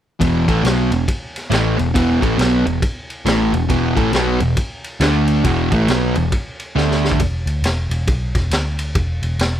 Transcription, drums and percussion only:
0.21 kick medium
0.21 ride medium
0.48 kick medium
0.48 ride medium
0.65 snare loud
0.65 ride medium
0.92 ride medium
1.08 kick medium
1.08 ride medium
1.36 snare soft
1.36 ride medium
1.52 snare medium
1.52 ride medium
1.79 ride medium
1.95 kick medium
1.95 ride medium
2.22 kick loud
2.22 ride medium
2.39 snare loud
2.39 ride medium
2.67 ride medium
2.82 kick loud
2.82 ride medium
3.10 ride medium
3.26 snare loud
3.26 ride medium
3.54 ride medium
3.70 kick medium
3.70 ride medium
3.97 kick loud
3.97 ride medium
4.13 snare loud
4.13 ride medium
4.40 ride medium
4.57 kick medium
4.57 ride medium
4.84 ride medium
5.01 snare medium
5.01 ride medium
5.28 ride medium
5.44 kick loud
5.44 ride medium
5.72 kick loud
5.72 ride medium
5.88 snare loud
5.88 ride medium
6.15 ride medium
6.32 kick medium
6.32 ride medium
6.60 ride medium
6.78 snare medium
6.91 snare medium
7.05 snare medium
7.12 kick medium
7.20 kick loud
7.20 ride medium
7.47 ride medium
7.64 snare loud
7.64 ride medium
7.91 ride medium
8.07 kick loud
8.07 ride medium
8.35 kick medium
8.35 snare soft
8.35 ride medium
8.51 snare loud
8.51 ride medium
8.79 ride medium
8.95 kick loud
8.95 ride medium
9.23 ride medium
9.39 snare loud
9.39 ride medium

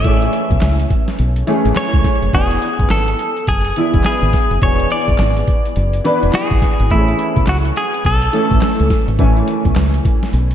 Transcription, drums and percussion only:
0.04 kick loud
0.04 closed hi-hat medium
0.22 closed hi-hat soft
0.33 closed hi-hat medium
0.51 kick medium
0.51 closed hi-hat soft
0.61 snare loud
0.61 clap medium
0.61 closed hi-hat medium
0.80 closed hi-hat medium
0.90 kick medium
0.90 closed hi-hat medium
1.08 snare medium
1.08 closed hi-hat soft
1.19 closed hi-hat medium
1.36 closed hi-hat medium
1.47 closed hi-hat medium
1.65 closed hi-hat soft
1.75 snare loud
1.75 clap medium
1.75 closed hi-hat medium
1.93 kick medium
1.93 closed hi-hat soft
2.04 kick medium
2.04 snare medium
2.04 closed hi-hat medium
2.22 closed hi-hat soft
2.33 kick loud
2.33 closed hi-hat medium
2.51 closed hi-hat soft
2.62 closed hi-hat medium
2.79 kick medium
2.79 closed hi-hat soft
2.89 snare loud
2.89 clap medium
2.89 closed hi-hat medium
3.08 closed hi-hat medium
3.19 closed hi-hat medium
3.37 closed hi-hat soft
3.47 kick medium
3.47 closed hi-hat medium
3.65 closed hi-hat medium
3.76 closed hi-hat medium
3.94 kick medium
3.94 closed hi-hat soft
4.04 snare loud
4.04 clap medium
4.04 closed hi-hat medium
4.22 closed hi-hat soft
4.33 kick loud
4.33 snare medium
4.33 closed hi-hat medium
4.51 closed hi-hat soft
4.62 kick loud
4.62 closed hi-hat medium
4.80 closed hi-hat soft
4.90 closed hi-hat medium
5.08 kick medium
5.08 closed hi-hat medium
5.18 snare loud
5.18 clap medium
5.18 closed hi-hat medium
5.37 closed hi-hat medium
5.48 kick medium
5.48 closed hi-hat medium
5.65 closed hi-hat medium
5.76 closed hi-hat medium
5.93 closed hi-hat medium
6.05 closed hi-hat medium
6.23 closed hi-hat soft
6.33 snare loud
6.33 clap medium
6.33 closed hi-hat medium
6.51 kick medium
6.51 closed hi-hat soft
6.62 kick loud
6.62 snare medium
6.62 closed hi-hat medium
6.80 closed hi-hat soft
6.90 kick loud
6.90 closed hi-hat medium
7.08 closed hi-hat soft
7.19 closed hi-hat medium
7.36 kick medium
7.36 closed hi-hat soft
7.46 snare loud
7.46 clap medium
7.46 closed hi-hat medium
7.65 closed hi-hat medium
7.76 closed hi-hat medium
7.94 closed hi-hat soft
8.05 kick medium
8.05 closed hi-hat medium
8.22 closed hi-hat medium
8.33 closed hi-hat medium
8.51 kick medium
8.51 closed hi-hat soft
8.61 snare loud
8.61 clap medium
8.61 closed hi-hat medium
8.80 closed hi-hat soft
8.90 kick medium
8.90 snare medium
8.90 closed hi-hat medium
9.08 closed hi-hat soft
9.19 kick loud
9.19 closed hi-hat medium
9.37 closed hi-hat soft
9.48 closed hi-hat medium
9.65 kick medium
9.65 closed hi-hat soft
9.75 snare loud
9.75 clap medium
9.75 closed hi-hat medium
9.94 closed hi-hat medium
10.05 kick loud
10.05 closed hi-hat medium
10.23 snare medium
10.23 closed hi-hat soft
10.33 closed hi-hat medium
10.51 closed hi-hat medium

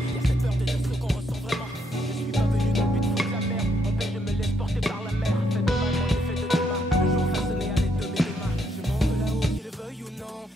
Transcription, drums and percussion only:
0.08 closed hi-hat soft
0.25 kick medium
0.25 closed hi-hat medium
0.51 closed hi-hat soft
0.67 closed hi-hat medium
0.93 closed hi-hat soft
1.09 kick medium
1.09 closed hi-hat medium
1.34 closed hi-hat soft
1.49 cross-stick medium
1.49 closed hi-hat medium
1.75 closed hi-hat soft
1.92 open hi-hat medium
2.17 closed hi-hat soft
2.34 closed hi-hat medium
2.60 cross-stick soft
2.60 closed hi-hat soft
2.75 closed hi-hat medium
3.03 closed hi-hat soft
3.17 cross-stick loud
3.17 closed hi-hat medium
3.41 closed hi-hat soft
3.59 closed hi-hat medium
3.84 closed hi-hat soft
4.01 closed hi-hat medium
4.27 closed hi-hat soft
4.43 closed hi-hat medium
4.68 closed hi-hat soft
4.83 cross-stick loud
4.83 closed hi-hat medium
5.09 closed hi-hat soft
5.25 closed hi-hat medium
5.51 closed hi-hat soft
5.68 kick loud
5.68 crash medium
5.93 snare soft
5.93 closed hi-hat soft
6.09 kick loud
6.09 closed hi-hat medium
6.36 closed hi-hat soft
6.50 snare loud
6.50 closed hi-hat medium
6.75 closed hi-hat soft
6.92 kick loud
6.92 closed hi-hat medium
7.18 closed hi-hat soft
7.34 closed hi-hat medium
7.61 closed hi-hat soft
7.77 kick loud
7.77 closed hi-hat medium
8.02 closed hi-hat soft
8.16 snare loud
8.16 closed hi-hat medium
8.43 closed hi-hat soft
8.58 closed hi-hat medium
8.84 closed hi-hat soft
9.01 kick loud
9.01 closed hi-hat medium
9.27 closed hi-hat soft
9.42 kick medium
9.42 closed hi-hat medium

